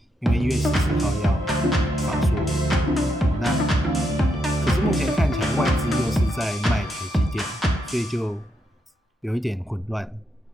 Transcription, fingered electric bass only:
0, 0, Header, 1, 2, 480
1, 0, Start_track
1, 0, Key_signature, -1, "minor"
1, 0, Tempo, 491803
1, 254, Time_signature, 4, 2, 24, 8
1, 9116, End_track
2, 0, Start_track
2, 0, Title_t, "Fingered electric bass"
2, 0, Program_c, 0, 33
2, 392, Note_on_c, 0, 38, 84
2, 972, Note_off_c, 0, 38, 0
2, 972, Note_on_c, 0, 36, 73
2, 1070, Note_off_c, 0, 36, 0
2, 1452, Note_on_c, 0, 38, 95
2, 2005, Note_off_c, 0, 38, 0
2, 2072, Note_on_c, 0, 38, 77
2, 2143, Note_off_c, 0, 38, 0
2, 2313, Note_on_c, 0, 38, 92
2, 2893, Note_off_c, 0, 38, 0
2, 2893, Note_on_c, 0, 36, 72
2, 2991, Note_off_c, 0, 36, 0
2, 3373, Note_on_c, 0, 38, 99
2, 3925, Note_off_c, 0, 38, 0
2, 3993, Note_on_c, 0, 38, 74
2, 4063, Note_off_c, 0, 38, 0
2, 4233, Note_on_c, 0, 38, 89
2, 4813, Note_off_c, 0, 38, 0
2, 4813, Note_on_c, 0, 36, 81
2, 4911, Note_off_c, 0, 36, 0
2, 5293, Note_on_c, 0, 38, 103
2, 5845, Note_off_c, 0, 38, 0
2, 5912, Note_on_c, 0, 38, 78
2, 5982, Note_off_c, 0, 38, 0
2, 9116, End_track
0, 0, End_of_file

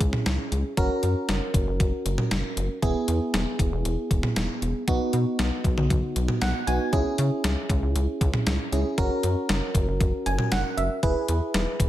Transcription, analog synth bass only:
0, 0, Header, 1, 2, 480
1, 0, Start_track
1, 0, Tempo, 512821
1, 724, Time_signature, 4, 2, 24, 8
1, 11127, End_track
2, 0, Start_track
2, 0, Title_t, "Analog synth bass"
2, 0, Program_c, 0, 38
2, 4, Note_on_c, 0, 37, 105
2, 114, Note_off_c, 0, 37, 0
2, 244, Note_on_c, 0, 37, 92
2, 354, Note_off_c, 0, 37, 0
2, 485, Note_on_c, 0, 37, 90
2, 594, Note_off_c, 0, 37, 0
2, 724, Note_on_c, 0, 30, 96
2, 834, Note_off_c, 0, 30, 0
2, 965, Note_on_c, 0, 42, 94
2, 1074, Note_off_c, 0, 42, 0
2, 1204, Note_on_c, 0, 30, 94
2, 1314, Note_off_c, 0, 30, 0
2, 1442, Note_on_c, 0, 30, 101
2, 1553, Note_off_c, 0, 30, 0
2, 1564, Note_on_c, 0, 30, 90
2, 1674, Note_off_c, 0, 30, 0
2, 1685, Note_on_c, 0, 30, 102
2, 1794, Note_off_c, 0, 30, 0
2, 1924, Note_on_c, 0, 30, 96
2, 2034, Note_off_c, 0, 30, 0
2, 2165, Note_on_c, 0, 30, 95
2, 2274, Note_off_c, 0, 30, 0
2, 2404, Note_on_c, 0, 30, 94
2, 2514, Note_off_c, 0, 30, 0
2, 2644, Note_on_c, 0, 28, 116
2, 2754, Note_off_c, 0, 28, 0
2, 2883, Note_on_c, 0, 40, 101
2, 2994, Note_off_c, 0, 40, 0
2, 3124, Note_on_c, 0, 28, 100
2, 3234, Note_off_c, 0, 28, 0
2, 3362, Note_on_c, 0, 28, 92
2, 3473, Note_off_c, 0, 28, 0
2, 3483, Note_on_c, 0, 28, 100
2, 3593, Note_off_c, 0, 28, 0
2, 3604, Note_on_c, 0, 28, 103
2, 3714, Note_off_c, 0, 28, 0
2, 3845, Note_on_c, 0, 28, 102
2, 3954, Note_off_c, 0, 28, 0
2, 4084, Note_on_c, 0, 28, 97
2, 4194, Note_off_c, 0, 28, 0
2, 4324, Note_on_c, 0, 28, 93
2, 4434, Note_off_c, 0, 28, 0
2, 4565, Note_on_c, 0, 35, 101
2, 4674, Note_off_c, 0, 35, 0
2, 4805, Note_on_c, 0, 47, 94
2, 4914, Note_off_c, 0, 47, 0
2, 5045, Note_on_c, 0, 35, 103
2, 5154, Note_off_c, 0, 35, 0
2, 5282, Note_on_c, 0, 35, 99
2, 5393, Note_off_c, 0, 35, 0
2, 5404, Note_on_c, 0, 35, 97
2, 5514, Note_off_c, 0, 35, 0
2, 5526, Note_on_c, 0, 35, 102
2, 5635, Note_off_c, 0, 35, 0
2, 5765, Note_on_c, 0, 35, 101
2, 5874, Note_off_c, 0, 35, 0
2, 6006, Note_on_c, 0, 35, 93
2, 6115, Note_off_c, 0, 35, 0
2, 6245, Note_on_c, 0, 35, 95
2, 6355, Note_off_c, 0, 35, 0
2, 6485, Note_on_c, 0, 37, 104
2, 6594, Note_off_c, 0, 37, 0
2, 6725, Note_on_c, 0, 49, 102
2, 6834, Note_off_c, 0, 49, 0
2, 6964, Note_on_c, 0, 37, 90
2, 7074, Note_off_c, 0, 37, 0
2, 7202, Note_on_c, 0, 37, 103
2, 7313, Note_off_c, 0, 37, 0
2, 7325, Note_on_c, 0, 37, 90
2, 7434, Note_off_c, 0, 37, 0
2, 7444, Note_on_c, 0, 37, 99
2, 7554, Note_off_c, 0, 37, 0
2, 7685, Note_on_c, 0, 37, 104
2, 7794, Note_off_c, 0, 37, 0
2, 7924, Note_on_c, 0, 37, 94
2, 8034, Note_off_c, 0, 37, 0
2, 8165, Note_on_c, 0, 37, 89
2, 8274, Note_off_c, 0, 37, 0
2, 8405, Note_on_c, 0, 30, 99
2, 8514, Note_off_c, 0, 30, 0
2, 8645, Note_on_c, 0, 42, 94
2, 8755, Note_off_c, 0, 42, 0
2, 8885, Note_on_c, 0, 30, 93
2, 8995, Note_off_c, 0, 30, 0
2, 9122, Note_on_c, 0, 30, 102
2, 9233, Note_off_c, 0, 30, 0
2, 9246, Note_on_c, 0, 30, 87
2, 9355, Note_off_c, 0, 30, 0
2, 9365, Note_on_c, 0, 30, 104
2, 9475, Note_off_c, 0, 30, 0
2, 9605, Note_on_c, 0, 30, 97
2, 9714, Note_off_c, 0, 30, 0
2, 9845, Note_on_c, 0, 30, 95
2, 9955, Note_off_c, 0, 30, 0
2, 10085, Note_on_c, 0, 30, 95
2, 10194, Note_off_c, 0, 30, 0
2, 10324, Note_on_c, 0, 28, 108
2, 10434, Note_off_c, 0, 28, 0
2, 10564, Note_on_c, 0, 40, 100
2, 10674, Note_off_c, 0, 40, 0
2, 10804, Note_on_c, 0, 28, 105
2, 10914, Note_off_c, 0, 28, 0
2, 11042, Note_on_c, 0, 28, 97
2, 11127, Note_off_c, 0, 28, 0
2, 11127, End_track
0, 0, End_of_file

